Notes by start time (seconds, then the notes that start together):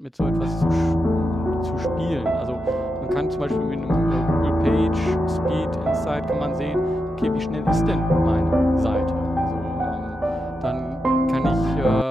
0.20 A1
0.61 E2
1.04 A3
1.46 F#4
1.84 C5
2.26 E5
2.67 C5
3.09 F#4
3.50 A3
3.90 A1
4.28 E2
4.66 A3
5.06 F#4
5.45 C5
5.86 E5
6.29 C5
6.74 F#4
7.22 A3
7.67 A1 G5
8.10 E2 C5
8.52 C4 D5
8.95 C5
9.37 G5
9.80 F#5
10.22 D5
10.64 E5
11.04 C4 C6
11.44 A1 F5
11.85 A2 C5